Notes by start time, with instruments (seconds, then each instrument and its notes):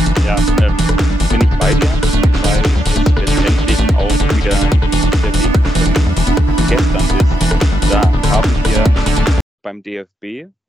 Already playing: string section B3 E4 E5 B5, ambient pad D4
0.06 analog synth bass F#1, acid bass E3, closed hi-hat
0.17 acid bass E3, kick, cross-stick, snare, closed hi-hat
0.27 analog synth bass D1, acid bass E3
0.37 analog synth bass D1, acid bass E3, open hi-hat
0.48 analog synth bass D1, acid bass B3, cross-stick, closed hi-hat
0.58 acid bass E4, kick, closed hi-hat
0.68 analog synth bass E1, acid bass E3
0.79 analog synth bass E1, acid bass E3, open hi-hat
0.89 analog synth bass E1, acid bass E3, cross-stick, closed hi-hat
0.99 acid bass E3, kick, snare, closed hi-hat
1.10 analog synth bass G1, acid bass G3
1.20 analog synth bass G1, acid bass E3, open hi-hat
1.30 analog synth bass G1, acid bass B3, cross-stick, closed hi-hat
1.41 acid bass D3, string section A3, kick, closed hi-hat
1.51 analog synth bass D1, acid bass C#3
1.61 analog synth bass D1, acid bass D3, cross-stick, open hi-hat
1.69 analog synth bass D1, acid bass D3, string section D4, closed hi-hat
1.75 string section D5 A5
1.82 acid bass D3, kick, snare, closed hi-hat
1.92 analog synth bass D1, acid bass D3
2.03 analog synth bass D1, acid bass D3, cross-stick, open hi-hat
2.13 analog synth bass D1, acid bass A3, closed hi-hat
2.23 acid bass D4, kick, closed hi-hat
2.34 analog synth bass D1, acid bass D3, snare
2.44 analog synth bass D1, acid bass D3, cross-stick, open hi-hat
2.54 analog synth bass D1, acid bass D3, closed hi-hat
2.65 kick, snare, closed hi-hat
2.75 analog synth bass D2, acid bass F#3, cross-stick
2.86 analog synth bass D1, acid bass D3, open hi-hat
2.96 analog synth bass D1, acid bass A3, closed hi-hat
3.06 acid bass D3, kick, closed hi-hat
3.17 analog synth bass E1, acid bass C#3, cross-stick
3.27 analog synth bass E1, acid bass D3, open hi-hat
3.37 analog synth bass E1, acid bass D3, snare, closed hi-hat
3.48 acid bass D3, kick, snare, closed hi-hat
3.58 analog synth bass A1, acid bass D3, cross-stick
3.68 analog synth bass A1, acid bass D3, open hi-hat
3.79 analog synth bass A1, acid bass A3, closed hi-hat
3.89 acid bass D4, kick, cross-stick, closed hi-hat
3.99 analog synth bass D1, acid bass D3
4.10 analog synth bass F#1, acid bass D3, open hi-hat
4.20 analog synth bass F#1, acid bass D3, closed hi-hat
4.30 acid bass A3, kick, cross-stick, snare, closed hi-hat
4.41 analog synth bass E1, acid bass D3
4.51 analog synth bass E1, acid bass D3, open hi-hat
4.61 analog synth bass E1, acid bass D3, closed hi-hat
4.72 acid bass E3, string section B3, kick, closed hi-hat
4.82 analog synth bass E1, acid bass D3, string section E4, cross-stick
4.89 analog synth bass E1, acid bass E3, string section E5, open hi-hat
5.03 analog synth bass E1, acid bass E3, closed hi-hat
5.13 kick, snare, closed hi-hat
5.23 analog synth bass E1, acid bass E3, cross-stick
5.34 analog synth bass E1, acid bass E3, open hi-hat
5.44 analog synth bass E1, acid bass B3, closed hi-hat
5.49 string section B5
5.54 acid bass E4, kick, closed hi-hat
5.65 analog synth bass E1, acid bass E3, cross-stick, snare
5.75 analog synth bass E1, acid bass E3, open hi-hat
5.86 analog synth bass E1, acid bass E3, closed hi-hat
5.96 acid bass E3, kick, cross-stick, snare, closed hi-hat
6.06 analog synth bass E2, acid bass G3
6.17 analog synth bass E1, acid bass E3, open hi-hat
6.27 analog synth bass E1, acid bass B3, closed hi-hat
6.37 acid bass E3, kick, cross-stick, closed hi-hat
6.48 analog synth bass F#1, acid bass D3
6.58 analog synth bass F#1, acid bass E3, open hi-hat
6.68 analog synth bass F#1, acid bass E3, closed hi-hat
6.79 acid bass E3, kick, cross-stick, snare, closed hi-hat
6.89 analog synth bass D1, acid bass E3
6.99 analog synth bass D1, acid bass E3, open hi-hat
7.10 analog synth bass D1, acid bass B3, cross-stick, closed hi-hat
7.20 acid bass E4, kick, closed hi-hat
7.30 analog synth bass E1, acid bass E3
7.41 analog synth bass E1, acid bass E3, open hi-hat
7.51 analog synth bass E1, acid bass E3, cross-stick, closed hi-hat
7.61 acid bass E3, kick, snare, closed hi-hat
7.72 analog synth bass G1, acid bass G3
7.82 analog synth bass G1, acid bass E3, open hi-hat
7.92 analog synth bass G1, acid bass B3, cross-stick, closed hi-hat
8.03 acid bass D3, string section A3, kick, closed hi-hat
8.09 string section D4 D5
8.13 analog synth bass D1, acid bass C#3
8.23 analog synth bass D1, acid bass D3, cross-stick, open hi-hat
8.34 analog synth bass D1, acid bass D3, string section A5, closed hi-hat
8.44 acid bass D3, kick, snare, closed hi-hat
8.54 analog synth bass D1, acid bass D3
8.65 analog synth bass D1, acid bass D3, cross-stick, open hi-hat
8.75 analog synth bass D1, acid bass A3, closed hi-hat
8.86 acid bass D4, kick, closed hi-hat
8.96 analog synth bass D1, acid bass D3, snare
9.06 analog synth bass D1, acid bass D3, cross-stick, open hi-hat
9.17 analog synth bass D1, acid bass D3, closed hi-hat
9.27 acid bass D3, kick, snare, closed hi-hat
9.37 analog synth bass D2, acid bass F#3, cross-stick